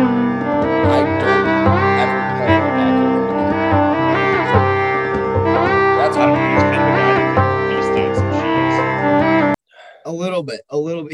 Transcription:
Already playing: tanpura C2 G2 C3, sarangi C4
0.03 sarangi B3
0.41 sarangi D4, tabla te
0.50 tanpura C2, tabla te
0.62 sarangi E4, tabla ke
0.72 tabla te
0.83 sarangi D4, tabla tin, tabla ge
1.04 sarangi E4
1.09 tanpura G2
1.24 sarangi G4, tabla te
1.36 tabla te
1.45 sarangi E4, tabla ke
1.56 tabla te
1.66 tanpura C3, sarangi G4, tabla na, tabla ge
2.07 tabla na
2.27 tanpura C3
2.47 sarangi E4, tabla tin, tabla ge
2.62 sarangi D4
2.69 sarangi C4
2.83 tanpura C2
2.89 tabla tin
3.30 sarangi D4, tabla te
3.40 tanpura G2, tabla te
3.50 sarangi E4, tabla ke
3.61 tabla te
3.71 sarangi D4, tabla na, tabla ge
3.92 sarangi E4, tabla te
3.98 tanpura C3
4.13 sarangi G4, tabla te
4.22 tabla te
4.32 sarangi E4, tabla ke
4.43 sarangi B4, tabla te
4.54 tanpura C3, sarangi G4, tabla na, tabla ge
4.94 tabla te
5.05 tabla te
5.11 tanpura C2, tabla ke
5.25 tabla te
5.35 tabla tin, tabla ge
5.45 sarangi E4
5.55 sarangi G4, tabla na
5.66 tabla ke
5.70 tanpura G2
5.76 tabla tin
5.97 tabla na
6.15 sarangi D4, tabla te
6.25 tanpura C3, tabla te
6.35 sarangi E4, tabla ke
6.47 tabla te
6.51 sarangi D4 E4
6.57 tabla na, tabla ge
6.75 sarangi E4, tabla te
6.82 tanpura C3
6.95 sarangi G4, tabla te
7.07 tabla te
7.16 sarangi E4, tabla ke
7.27 tabla te
7.37 sarangi G4, tabla na, tabla ge
7.42 tanpura C2
7.77 tabla te
7.87 tabla te
7.97 tanpura G2, tabla ke
8.07 tabla te
8.17 tabla tin, tabla ge
8.30 sarangi D4
8.40 sarangi E4
8.54 tanpura C3, tabla tin
8.78 tabla na
8.98 sarangi D4, tabla te
9.09 tanpura C3, tabla te
9.19 sarangi E4, tabla ke
9.29 tabla te
9.39 sarangi D4, tabla te
9.49 tabla te

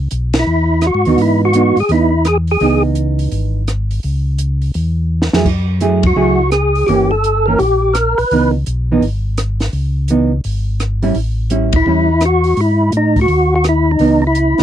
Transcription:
0.11 tonewheel organ B1, closed hi-hat
0.33 snare, ride
0.39 tonewheel organ E4
0.47 tonewheel organ E2
0.81 cross-stick, closed hi-hat
0.87 tonewheel organ F#4
0.95 tonewheel organ G#2
1.05 tonewheel organ D#2, hollow-body jazz guitar E3 B3 D#4, open hi-hat
1.18 tonewheel organ G#2 E4, open hi-hat
1.45 tonewheel organ F#4
1.53 hollow-body jazz guitar E3 B3 D#4, closed hi-hat
1.76 tonewheel organ G#2 G#4, open hi-hat
1.89 tonewheel organ E2 E4, hollow-body jazz guitar E3 B3 D#4, open hi-hat
2.25 tonewheel organ G#4, cross-stick, closed hi-hat
2.47 tonewheel organ G#4, open hi-hat
2.60 tonewheel organ C#2, hollow-body jazz guitar E3 B3 D#4, open hi-hat
2.95 closed hi-hat
3.19 open hi-hat
3.32 tonewheel organ G#1, open hi-hat
3.68 cross-stick, closed hi-hat
3.91 open hi-hat
4.03 tonewheel organ C#2, open hi-hat
4.38 closed hi-hat
4.62 open hi-hat
4.74 tonewheel organ E2, open hi-hat
5.22 snare
5.33 tonewheel organ F2, hollow-body jazz guitar F#3 A3 E4 G#4, snare
5.45 tonewheel organ F#2, kick, crash
5.81 hollow-body jazz guitar F#3 A3 E4 G#4, closed hi-hat
6.03 tonewheel organ F#4, kick, ride
6.16 tonewheel organ C#2, hollow-body jazz guitar F#3 A3 E4 G#4
6.51 tonewheel organ G#4, cross-stick, closed hi-hat
6.75 open hi-hat
6.87 tonewheel organ G1 G4, hollow-body jazz guitar E3 A#3 C#4, open hi-hat
7.11 tonewheel organ A4
7.24 closed hi-hat
7.46 hollow-body jazz guitar E3 A#3 C#4, tonewheel organ A#4
7.59 tonewheel organ A#1 G4, open hi-hat
7.93 tonewheel organ A#4, cross-stick, closed hi-hat
8.18 tonewheel organ A#1 B4, open hi-hat
8.31 tonewheel organ C#2, hollow-body jazz guitar E3 B3 D#4, open hi-hat
8.66 tonewheel organ B1, closed hi-hat
8.92 hollow-body jazz guitar E3 B3 D#4
9.01 tonewheel organ G#1, open hi-hat
9.38 cross-stick, closed hi-hat
9.60 snare, open hi-hat
9.73 tonewheel organ C#2, open hi-hat
10.08 hollow-body jazz guitar E3 B3 D#4, closed hi-hat
10.44 tonewheel organ G#1, open hi-hat
10.80 cross-stick, closed hi-hat
11.02 hollow-body jazz guitar G3 C#4 E4, open hi-hat
11.14 tonewheel organ A1, open hi-hat
11.50 hollow-body jazz guitar G3 C#4 E4, closed hi-hat
11.73 tonewheel organ E4, kick, ride
11.86 tonewheel organ E2, hollow-body jazz guitar G3 C#4 E4
12.21 cross-stick, closed hi-hat
12.25 tonewheel organ F#4
12.44 open hi-hat
12.57 tonewheel organ G#2 E4, open hi-hat
12.92 tonewheel organ A2, closed hi-hat
12.97 tonewheel organ D#4
13.16 kick, open hi-hat
13.21 tonewheel organ F#4
13.28 tonewheel organ D#2, open hi-hat
13.56 tonewheel organ F#4
13.64 cross-stick, closed hi-hat
13.69 tonewheel organ E4
13.91 tonewheel organ D#4
13.99 tonewheel organ C#2, hollow-body jazz guitar E3 B3 D#4, open hi-hat
14.22 tonewheel organ D#4
14.27 tonewheel organ E4
14.35 closed hi-hat
14.58 tonewheel organ B1, hollow-body jazz guitar E3, snare, open hi-hat

